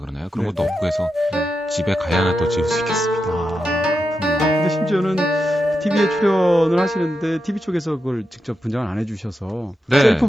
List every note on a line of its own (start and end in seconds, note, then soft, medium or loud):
0.56 0.70 D5 medium
0.69 0.79 G5 medium
0.78 1.13 D#5 medium
1.14 1.32 D5 medium
1.33 3.65 D4 soft
1.33 2.14 D5 medium
2.11 4.40 A#2 soft
2.11 2.44 A#3 soft
2.11 2.32 A4 medium
2.32 2.90 A#4 medium
2.44 2.70 A3 soft
2.70 2.95 A#3 soft
2.89 5.78 A3 medium
2.89 3.58 A4 medium
3.59 3.65 D#5 medium
3.63 3.90 D4 medium
3.63 3.86 D5 medium
3.84 4.28 D#4 medium
3.84 4.20 D#5 medium
4.20 4.47 D4 medium
4.20 4.39 D5 medium
4.39 6.77 D#3 soft
4.39 5.24 D#4 medium
4.39 4.87 D#5 medium
4.39 4.44 G5 medium
5.17 5.90 D4 medium
5.17 5.98 D5 medium
5.90 8.33 D4 soft
5.97 6.77 A#3 soft
5.97 6.26 A4 medium
6.26 7.18 A#4 medium
6.78 9.56 A#3 soft
9.92 10.02 D4 medium
9.92 10.02 D5 medium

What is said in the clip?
그러나요? 그런 네 것도 네. 없고 해서 네. 집에 가야 하나 더 지울 수 있겠습니다. 아, 그렇군요. 근데 심지어는 TV에 출연을 하시는데 TV 쪽에서 그걸 직접 분장을 안 해주셔서 네. 셀프